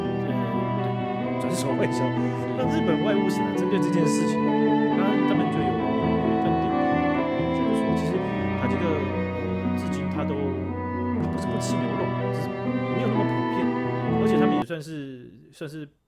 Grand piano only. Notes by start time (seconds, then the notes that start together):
Already playing: E2
0.04 B2
0.28 B3
0.53 B2
0.77 G4
1.00 B2
1.23 B3
1.44 B2
1.68 E4
1.92 B2
2.17 B3
2.39 B2
2.62 E2
2.87 D3
3.09 A3
3.33 D3
3.55 F#4
3.77 D3
4.02 A3
4.23 D3
4.46 D4
4.67 D3
4.90 A3
5.11 D3
5.33 A1
5.56 E2
5.79 C4
6.02 E2
6.24 E4
6.46 E2
6.69 C4
6.92 E2
7.15 E4
7.39 E2
7.63 C4
7.88 E2
8.14 B1
8.38 F#2
8.63 B3
8.88 F#2
9.13 B4
9.38 F#2
9.65 B3
9.90 F#2
10.15 D#4
10.42 F#2
10.69 B3
10.94 F#2
11.20 E2
11.45 B2
11.70 B3
11.96 B2
12.19 B4
12.44 B2
12.67 B3
12.91 B2
13.15 E4
13.38 B2
13.62 B3
13.84 B2
14.08 E2
14.33 D3
14.57 D4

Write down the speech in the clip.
呃，对，转手外销。那日本外务省呢、啊，针对这件事情呢、啊，他他们就有有有一段点评啊，就引用一下，就说其实塔吉克呃，至今他都他不是不吃牛肉，只是没有那么普遍。而且他们也算是算是